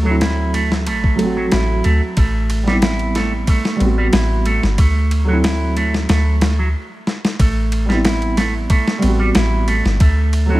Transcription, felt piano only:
0.02 1.14 F#3 medium
0.02 1.15 A3 medium
0.08 1.17 C4 medium
0.08 1.18 E4 medium
1.16 2.14 F#3 medium
1.16 2.15 A3 medium
1.21 2.17 C4 medium
1.21 2.18 F#4 loud
2.63 3.74 G3 medium
2.63 3.76 B3 medium
2.69 3.78 C4 medium
2.69 3.79 E4 medium
3.76 4.74 G3 medium
3.76 4.76 B3 medium
3.82 4.77 C4 medium
3.82 4.79 F#4 medium
5.24 6.36 F#3 medium
5.24 6.37 A3 medium
5.30 6.39 C4 medium
5.30 6.40 E4 medium
7.86 8.97 G3 medium
7.86 8.98 B3 medium
7.91 9.00 C4 medium
7.91 9.01 E4 medium
8.98 9.96 G3 medium
8.98 9.98 B3 medium
9.04 9.99 C4 medium
9.04 10.01 F#4 medium
10.46 10.60 F#3 medium
10.46 10.60 A3 medium
10.51 10.60 C4 medium
10.51 10.60 E4 medium

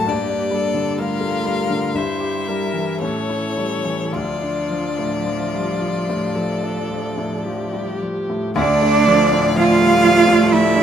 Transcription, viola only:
0.00 0.11 F#4 medium
0.09 0.56 G4 medium
0.54 1.02 A4 medium
1.00 1.99 A#4 medium
1.98 2.50 C5 medium
2.49 3.01 A#4 medium
3.01 4.15 A4 medium
4.14 5.15 F4 medium
5.26 6.37 F4 medium
6.35 7.45 A4 medium
7.44 8.54 G4 medium
8.55 9.52 A3 medium
9.57 10.82 A3 medium

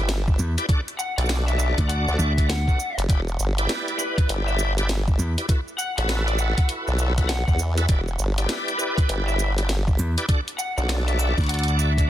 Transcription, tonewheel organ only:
0.58 0.66 E4 medium
0.58 0.66 G4 medium
0.58 0.66 B4 medium
0.58 0.66 D5 medium
0.69 0.81 D4 loud
0.69 0.81 F#4 medium
0.69 0.81 A4 medium
0.69 0.81 D5 loud
1.18 2.33 D4 medium
1.18 2.33 F#4 medium
1.18 2.33 A4 medium
1.18 2.33 D5 medium
2.38 2.49 D4 medium
2.38 2.49 F#4 medium
2.38 2.49 A4 medium
2.38 2.49 D5 medium
2.68 2.79 D4 medium
2.68 2.79 F#4 medium
2.68 2.79 A4 medium
2.68 2.79 B4 loud
3.09 3.21 E4 loud
3.09 3.21 G4 medium
3.09 3.21 B4 medium
3.09 3.21 D5 loud
3.58 4.74 E4 medium
3.58 4.74 G4 medium
3.58 4.74 B4 medium
3.58 4.73 D5 medium
4.78 4.89 E4 medium
4.78 4.89 G4 medium
4.78 4.89 B4 medium
4.78 4.89 D5 loud
5.38 5.46 E4 medium
5.38 5.46 G4 medium
5.38 5.46 B4 medium
5.38 5.46 D5 medium
5.49 5.61 E4 loud
5.49 5.61 F#4 medium
5.49 5.61 A4 medium
5.49 5.61 B4 loud
5.98 7.13 E4 medium
5.98 7.13 F#4 medium
5.98 7.13 A4 medium
5.98 7.13 B4 medium
7.18 7.29 E4 medium
7.18 7.29 F#4 medium
7.18 7.29 A4 medium
7.18 7.29 B4 loud
7.78 7.86 E4 medium
7.78 7.86 F#4 medium
7.78 7.86 A4 medium
7.78 7.86 B4 medium
7.89 8.01 E4 loud
7.89 8.01 G4 medium
7.89 8.01 B4 medium
7.89 8.01 D5 loud
8.38 9.53 E4 medium
8.38 9.53 G4 medium
8.38 9.53 B4 medium
8.38 9.53 D5 medium
9.58 9.69 E4 medium
9.58 9.69 G4 medium
9.58 9.69 B4 medium
9.58 9.69 D5 loud
10.17 10.26 E4 medium
10.17 10.26 G4 medium
10.17 10.26 B4 medium
10.17 10.26 D5 medium
10.29 10.41 D4 loud
10.29 10.41 F#4 medium
10.29 10.41 A4 medium
10.29 10.41 D5 loud
10.78 11.93 D4 medium
10.78 11.93 F#4 medium
10.78 11.93 A4 medium
10.78 11.93 D5 medium
11.98 12.09 D4 medium
11.98 12.09 F#4 medium
11.98 12.09 A4 medium
11.98 12.09 D5 loud

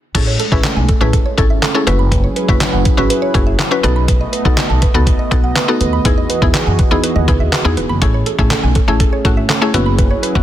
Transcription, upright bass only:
0.15 0.34 A1 loud
0.52 0.61 A1 medium
0.76 0.86 B1 medium
1.01 1.10 A1 medium
1.38 1.57 G#1 medium
1.87 2.25 F#1 loud
2.48 2.58 F#1 loud
2.73 2.83 F#1 medium
2.98 3.07 G#1 medium
3.35 3.54 F#1 medium
3.84 4.22 B1 loud
4.45 4.55 B1 loud
4.70 4.79 B1 medium
4.94 5.04 C#2 medium
5.31 5.50 B1 medium
5.81 6.00 D#2 medium
6.05 6.24 E2 loud
6.42 6.51 E2 medium
6.67 6.76 F#2 medium
6.91 7.01 E2 medium
7.16 7.25 D#2 medium
7.28 7.38 C#2 medium
7.41 7.50 D#2 medium
7.65 7.74 E2 medium
7.77 7.87 E1 medium
7.90 7.99 F#1 medium
8.02 8.21 A1 loud
8.39 8.48 A1 medium
8.63 8.73 B1 medium
8.88 8.97 A1 medium
9.25 9.44 G#1 medium
9.74 10.12 F#1 loud
10.35 10.43 F#1 loud

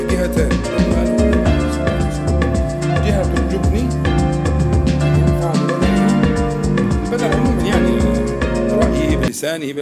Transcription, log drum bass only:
0.09 0.36 A#1 loud
0.37 0.50 A#1 medium
0.51 0.63 A#1 medium
0.78 0.91 A1 medium
0.91 1.05 A#1 medium
1.18 1.32 C2 loud
1.32 1.45 A#1 medium
1.46 1.86 D2 loud
1.87 2.26 C2 medium
2.27 2.56 D2 loud
2.54 2.95 C2 medium
2.96 3.09 D2 medium
3.23 3.36 C2 medium
3.36 3.63 C2 medium
3.64 4.04 D2 loud
4.05 4.44 C2 medium
4.45 4.72 D2 loud
4.73 5.13 D2 loud
5.14 5.27 D2 medium
5.82 6.22 G1 loud
6.23 6.62 F1 medium
6.64 6.92 G1 loud
6.91 7.31 F1 medium
7.32 7.45 G1 medium
7.60 7.72 F1 medium
7.73 7.99 A#1 loud
8.00 8.40 A#1 loud
8.41 8.81 A1 medium
8.82 9.08 A#1 loud
9.09 9.28 A#1 loud

